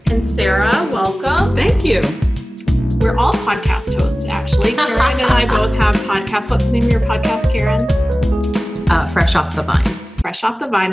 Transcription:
0.06 0.65 C#2 medium
0.06 1.00 G3 medium
0.06 1.01 B3 medium
0.06 1.01 E4 medium
0.06 kick loud
0.06 closed hi-hat medium
0.06 maracas medium
0.29 high conga medium
0.29 maracas soft
0.39 0.74 B4 loud
0.39 closed hi-hat medium
0.39 low conga medium
0.39 maracas soft
0.61 closed hi-hat soft
0.61 maracas soft
0.71 0.94 A4 medium
0.71 snare loud
0.71 closed hi-hat medium
0.71 maracas medium
0.93 1.05 G4 medium
0.93 high conga medium
0.93 maracas soft
1.05 1.35 F#4 medium
1.05 open hi-hat soft
1.05 high conga soft
1.05 low conga medium
1.05 maracas soft
1.26 1.36 E2 medium
1.26 maracas soft
1.37 1.96 F#1 loud
1.37 2.64 G3 soft
1.37 2.64 A#3 soft
1.37 2.64 E4 medium
1.37 1.99 G4 medium
1.37 closed hi-hat loud
1.37 high conga soft
1.37 maracas medium
1.60 maracas soft
1.69 kick loud
1.69 closed hi-hat medium
1.69 maracas soft
1.91 closed hi-hat soft
1.91 high conga medium
1.91 maracas soft
2.02 snare medium
2.02 closed hi-hat medium
2.02 maracas medium
2.22 kick medium
2.22 maracas soft
2.36 closed hi-hat medium
2.36 low conga medium
2.36 maracas soft
2.58 maracas soft
2.67 3.26 B1 medium
2.67 3.14 A3 medium
2.67 3.15 C#4 soft
2.67 3.15 D4 soft
2.67 3.15 E4 medium
2.67 kick medium
2.67 closed hi-hat medium
2.67 maracas medium
2.90 high conga medium
2.90 maracas soft
3.01 3.22 B4 medium
3.01 kick medium
3.01 closed hi-hat medium
3.01 low conga medium
3.01 maracas soft
3.22 3.34 A4 medium
3.22 closed hi-hat soft
3.22 maracas soft
3.32 3.55 G#4 medium
3.32 snare loud
3.32 closed hi-hat loud
3.32 maracas medium
3.54 3.88 A4 medium
3.54 high conga medium
3.54 maracas soft
3.65 kick medium
3.65 open hi-hat soft
3.65 high conga soft
3.65 low conga medium
3.65 maracas soft
3.87 4.60 C#2 medium
3.87 3.99 B4 medium
3.87 maracas soft
3.98 4.28 A3 soft
3.98 4.28 C#4 soft
3.98 4.28 D4 soft
3.98 4.28 E4 soft
3.98 4.54 C#5 medium
3.98 kick loud
3.98 closed hi-hat loud
3.98 high conga soft
3.98 maracas medium
4.20 maracas soft
4.30 snare soft
4.30 closed hi-hat medium
4.30 maracas soft
4.53 4.98 B4 loud
4.53 kick medium
4.53 closed hi-hat soft
4.53 high conga medium
4.53 maracas soft
4.63 snare loud
4.63 closed hi-hat medium
4.63 maracas medium
4.85 maracas soft
4.96 5.15 C#2 medium
4.96 5.30 C#5 medium
4.96 closed hi-hat medium
4.96 low conga medium
4.96 maracas soft
5.18 maracas soft
5.29 5.87 G#1 loud
5.29 7.86 A3 medium
5.29 7.86 C4 medium
5.29 7.86 F#4 medium
5.29 5.39 D#5 loud
5.29 kick loud
5.29 closed hi-hat medium
5.29 maracas medium
5.50 6.12 C5 loud
5.50 high conga medium
5.50 maracas soft
5.61 closed hi-hat medium
5.61 low conga medium
5.61 maracas soft
5.82 kick medium
5.82 closed hi-hat medium
5.82 maracas soft
5.93 snare loud
5.93 closed hi-hat medium
5.93 maracas medium
6.14 high conga medium
6.14 maracas soft
6.27 closed hi-hat medium
6.27 high conga soft
6.27 low conga medium
6.27 maracas soft
6.48 7.21 C2 medium
6.48 maracas soft
6.59 7.04 C5 medium
6.59 closed hi-hat medium
6.59 high conga soft
6.59 maracas medium
6.81 snare soft
6.81 maracas soft
6.91 kick loud
6.91 closed hi-hat medium
6.91 maracas soft
7.02 7.25 C#5 medium
7.13 closed hi-hat soft
7.13 high conga medium
7.13 maracas soft
7.23 7.46 D#5 loud
7.23 snare loud
7.23 closed hi-hat medium
7.23 maracas medium
7.44 7.68 C5 medium
7.44 kick medium
7.44 maracas soft
7.57 7.76 C2 medium
7.57 closed hi-hat medium
7.57 low conga medium
7.57 maracas soft
7.67 7.90 D#5 loud
7.79 maracas soft
7.88 8.48 C#2 loud
7.88 8.11 C#5 loud
7.88 kick loud
7.88 closed hi-hat medium
7.88 maracas medium
8.10 8.31 B4 medium
8.10 high conga medium
8.10 maracas soft
8.21 9.16 G#3 medium
8.21 9.16 B3 medium
8.21 9.16 E4 medium
8.21 kick medium
8.21 closed hi-hat medium
8.21 low conga medium
8.21 maracas soft
8.32 8.94 G#4 medium
8.43 closed hi-hat soft
8.43 maracas soft
8.54 snare loud
8.54 closed hi-hat loud
8.54 maracas medium
8.75 muted upright bass stroke soft
8.75 high conga medium
8.75 maracas soft
8.87 9.81 E2 medium
8.87 kick medium
8.87 open hi-hat soft
8.87 high conga soft
8.87 low conga medium
8.87 maracas soft
9.09 maracas medium
9.21 kick loud
9.21 closed hi-hat loud
9.21 high conga soft
9.21 maracas medium
9.42 maracas soft
9.51 snare soft
9.51 closed hi-hat medium
9.51 maracas soft
9.74 kick medium
9.74 closed hi-hat soft
9.74 high conga medium
9.74 maracas soft
9.85 snare medium
9.85 closed hi-hat medium
9.85 maracas medium
10.06 maracas soft
10.18 10.22 E2 medium
10.18 closed hi-hat medium
10.18 low conga medium
10.18 maracas soft

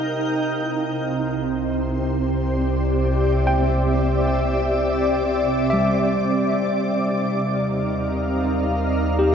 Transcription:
0.00 0.34 C3 medium
0.00 0.32 D#4 medium
0.00 2.22 A#4 medium
0.00 0.33 F5 medium
0.00 1.42 G5 medium
0.00 0.35 G6 medium
0.33 6.63 C2 medium
0.33 9.34 C3 medium
0.33 8.53 C4 medium
0.63 3.16 E4 medium
1.22 8.24 G4 medium
2.10 9.19 D5 medium
2.57 6.68 E5 medium
3.47 5.96 G5 medium
5.70 8.21 G3 medium
5.70 6.83 E5 medium
6.67 9.34 D#2 medium
6.67 9.34 D#4 medium
7.03 9.34 A#4 medium
7.03 9.34 F5 medium
9.19 9.34 G4 medium

